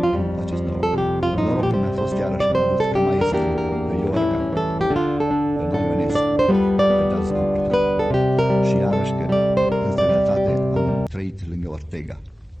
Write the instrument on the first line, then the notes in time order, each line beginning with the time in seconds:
nylon-string guitar
Already playing: F3 G3
0.03 F4
0.13 F2 G3
0.53 F3
0.83 A4
0.93 C3
0.98 G4
1.23 F4
1.33 A2
1.38 D#4
1.59 A#2
1.63 G4
1.72 C3 G3 G4 C5
1.98 C5
2.12 G3
2.40 D5
2.51 C3
2.55 C5
2.80 A4
2.92 C3 G4
3.18 D3 A#4
3.31 E2 A#3 D4 G4 A#4
3.58 A#4
3.72 A#3
3.99 G4
4.13 A2 E3 G3 C#4 E4
4.40 C#4
4.53 E3
4.57 A4
4.81 G4
4.90 D3 D4
4.96 F4
5.20 A4
5.31 D4
5.59 D4
5.72 A2 A4
5.99 D4
6.10 D4
6.15 D5
6.39 C5
6.48 G3 B3 F4 A4
6.54 B4
6.79 D5
6.90 B3
7.17 A4
7.30 D3
7.35 F4
7.58 B3
7.71 B3 B4
7.99 A4
8.10 C3 G4
8.39 A#4
8.50 G3
8.91 C3 A4
9.29 G3 D5
9.57 C5
9.69 C3 A#4
9.98 D5
10.09 G3
10.37 G4
10.48 C3 G4
10.76 A#4
10.89 G3